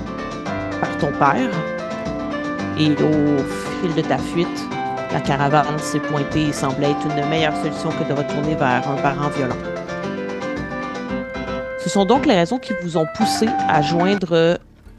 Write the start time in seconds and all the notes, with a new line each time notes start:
Already playing: A2 A4
0.06 F#3 C4 D4 A4 C5 D5, pandeiro, maracas, surdo
0.18 F#4 A4 C5 D5, pandeiro, surdo
0.30 F3 C4 D4 A4 C5 D5, pandeiro, maracas
0.45 G2 D4 G4 C5 E5 F5, pandeiro, maracas, surdo
0.60 pandeiro, maracas, surdo
0.71 D4 G4 C5 D5 F5, pandeiro, maracas
0.83 G2 F3 C4 D4 G4 C5 F5, pandeiro, maracas
0.99 G2 D3, pandeiro, maracas, surdo
1.12 F3 C4 D4 G4 C5 F5, pandeiro, maracas
1.25 C5, pandeiro, maracas
1.37 G3 G4 C5 F5, pandeiro, maracas, surdo
1.51 F2 E3 A3 C4 F4 A4 C5 D5, pandeiro, maracas, surdo
1.67 pandeiro, maracas
1.78 F4 A4 C5 D5 E5, pandeiro, maracas
1.90 A2 E3 A3 C4 F4 A4 C5 D5, pandeiro, maracas, surdo
2.05 F2 D3, pandeiro, maracas, surdo
2.18 E3 A3 C4 A4 C5 D5, pandeiro, maracas, surdo
2.30 F4 A4 C5 D5, pandeiro, surdo
2.43 F3 B3 D4 A4 C5 D5, pandeiro, maracas
2.57 G2 F4 G4 B4 D5, pandeiro, maracas, surdo
2.73 pandeiro, maracas, surdo
2.83 F4 G4 B4 D5, pandeiro, maracas
2.96 G2 F3 B3 D4 F4 G4 B4 D5, pandeiro, maracas
3.12 G2 D3, pandeiro, maracas, surdo
3.25 F3 B3 D4 G4 B4 D5, pandeiro, maracas
3.38 pandeiro, maracas
3.49 G3 G4 B4 D5, pandeiro, maracas, surdo
3.64 G2 D3 F3 B3 D4 F4 G4 B4 D5, pandeiro, maracas, surdo
3.79 pandeiro, maracas
3.90 F4 G4 B4 D5, pandeiro, maracas
4.02 D3 F3 B3 D4 F4 G4 B4 D5, pandeiro, maracas, surdo
4.18 D3, pandeiro, maracas, surdo
4.31 F3 B3 D4 G4 B4 D5, pandeiro, maracas, surdo
4.43 F4 G4 B4 D5, pandeiro
4.56 G3 B3 E4 G4 B4 D5, pandeiro, maracas
4.71 C3 E4 B4 C5 E5 G5, pandeiro, maracas, surdo
4.85 pandeiro, maracas, surdo
4.97 E4 B4 C5 E5, pandeiro, maracas
5.09 C3 G3 B3 E4 B4 C5 E5, pandeiro, maracas
5.24 G2 C3, pandeiro, maracas, surdo
5.37 G3 B3 E4 B4 C5 E5, pandeiro, maracas
5.50 D5, pandeiro
5.62 C3 B4 C5 E5, pandeiro, maracas, surdo
5.77 D3 F3 C4 D4 E4 A4 C5 F5, pandeiro, maracas, surdo
5.92 pandeiro, maracas
6.03 D4 A4 C5 D5 F5, pandeiro
6.15 A2 F3 C4 D4 E4 A4 C5 F5, pandeiro, maracas, surdo
6.31 A2, pandeiro, maracas, surdo
6.44 F3 C4 E4 A4 C5 F5, pandeiro, maracas, surdo
6.56 D4 A4 C5 E5 F5, pandeiro, maracas, surdo
6.69 G3 C4 F4 A4 F5, pandeiro, maracas
6.83 D3 F4 G4 C5 D5 G5, pandeiro, maracas, surdo
6.98 pandeiro, maracas, surdo
7.09 F4 G4 C5 D5 F5, pandeiro, maracas
7.22 D3 G3 C4 F4 G4 C5 D5, pandeiro, maracas
7.37 D3, pandeiro, maracas, surdo
7.51 G3 C4 F4 G4 C5 D5, pandeiro, maracas
7.61 E5, pandeiro, maracas
7.75 D3 G4 C5 D5, pandeiro, maracas, surdo
7.90 C3 G3 B3 E4 B4 C5 E5, pandeiro, maracas, surdo
8.04 pandeiro, maracas
8.16 E4 B4 C5 E5, pandeiro, maracas
8.28 G3 B3 E4 B4 C5 E5, pandeiro, maracas, surdo
8.43 G2 E3, pandeiro, maracas, surdo
8.57 G3 B3 E4 B4 C5 E5, pandeiro, maracas, surdo
8.69 E4 B4 C5 E5 G5, pandeiro, maracas
8.82 C4 E4 A4 B4 C5 E5, pandeiro, maracas
8.96 F3 E4 A4 C5 E5 F5, pandeiro, maracas, surdo
9.11 pandeiro, maracas, surdo
9.22 E4 A4 C5 D5 F5, pandeiro, maracas
9.34 F3 C4 E4 A4 C5 F5, pandeiro, maracas
9.50 C3 F3, pandeiro, maracas, surdo
9.62 C4 E4 A4 C5 F5, pandeiro, maracas
9.76 E5, pandeiro, maracas
9.87 F3 A4 C5 D5 F5, pandeiro, maracas, surdo
10.02 G2 F3 G3 B3 D4 F4 G4 B4 D5, pandeiro, maracas, surdo
10.17 B4, pandeiro, maracas
10.28 F4 G4 B4 D5, pandeiro, maracas
10.40 D3 F3 B3 D4 F4 G4 B4 C5 D5, pandeiro, maracas, surdo
10.56 D3 G3 D5, pandeiro, maracas, surdo
10.69 F3 B3 D4 G4 B4 D5, pandeiro, maracas, surdo
10.81 F4 G4 B4 D5, pandeiro, maracas
10.94 G3 B3 E4 G4 B4 D5, pandeiro, maracas
11.08 C3 G3 B3 C4 B4 C5 E5, surdo
11.34 C3 G3 B3 C4 B4 C5 E5, surdo
11.47 C3 G3 B3 C4 B4 C5 E5, surdo
12.14 C3 G3 B3 C4 B4 C5 E5, surdo
12.68 C5
12.93 E5
13.20 G2 D4 G4 B4 F#5 G5, pandeiro, maracas, surdo
13.34 G4 B4 F#5, pandeiro, tamborim, maracas, surdo
13.46 G5, muted cavaquinho stroke, pandeiro, tamborim, maracas
13.58 G2 F#3 B3 D4 G4 B4 F#5, pandeiro, maracas
13.74 G2 D3, pandeiro, tamborim, maracas, surdo
13.87 F#3 B3 D4 G4 B4 F#5, pandeiro, maracas
13.99 D4 G4 B4 F#5, pandeiro, tamborim, maracas
14.11 C3 G4 B4 F#5, pandeiro, maracas, surdo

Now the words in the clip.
par ton père. Et au fil de ta fuite, la caravane s'est pointée et semblait être une meilleure solution que de retourner vers un parent violent. Ce sont donc les raisons qui vous ont poussé à joindre